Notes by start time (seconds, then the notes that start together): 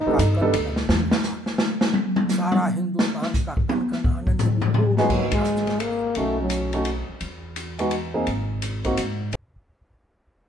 Already playing: D#4
0.06 G2 G3 B3 D4 D#4 A4
0.18 G2, hi-hat pedal, ride
0.41 G3 B3 D4 D#4 A4
0.54 D2, ride
0.76 snare
0.89 E2, snare
1.11 snare
1.23 snare, hi-hat pedal
1.46 snare
1.58 snare
1.81 snare
1.94 mid tom
2.16 mid tom
2.29 snare, hi-hat pedal
2.52 mid tom
2.99 snare
3.22 snare
3.34 kick, hi-hat pedal
3.57 kick
3.69 high tom
3.92 snare
4.04 kick
4.27 kick
4.39 floor tom, hi-hat pedal
4.62 floor tom
4.74 floor tom
4.97 G#3 B3 D#4 F#4 G#4, snare
5.10 G#1 F#3 A#3 B3 D#4, kick, crash
5.32 G#3, kick, ride
5.44 hi-hat pedal
5.57 snare
5.67 snare, ride
5.80 A#3, ride
6.15 B1 A3 C#4 D#4 F#4, ride
6.42 F#3
6.50 hi-hat pedal, ride
6.73 A3 C#4 D#4 F#4, ride
6.85 ride
7.09 muted upright bass stroke
7.21 E2, ride
7.56 hi-hat pedal, ride
7.79 G#3 B3 D#4 F#4, ride
7.91 ride
8.14 A#3 C4 D#4 G#4
8.27 G#1, ride
8.62 hi-hat pedal, ride
8.85 A#3 C4 D#4 F#4, kick, ride
8.97 G#2, hi-hat pedal, ride